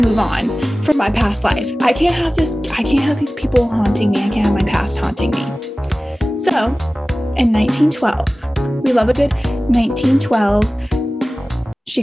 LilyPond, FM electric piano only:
\new Staff \with { instrumentName = "FM electric piano" } { \time 4/4 \key gis \dorian \tempo 4 = 102 << { r1 | r4. cis''8 dis''8 fis''8 gis''8 b''8 | r1 | r1 |
r1 | } \\ { <b dis' fis' ais'>8 r16 <b dis' fis' ais'>4 r8. <b dis' fis' cis''>8. r8. | <b dis' fis' b'>8 r16 <b dis' fis' ais'>4 r8. <b dis' fis' ais'>8. r16 <b dis' eis' gis'>8~ | <b dis' eis' gis'>8 r16 <b dis' eis' ais'>4 r8. <b dis' eis' gis'>8. r8. | <b dis' eis' b'>8 r16 <b dis' eis' b'>4 r8. <b dis' eis' gis'>8. r8. |
<b dis' fis' ais'>8 r16 <b dis' fis' b'>4 r8. <b dis' fis' ais'>8. r8. | } >> }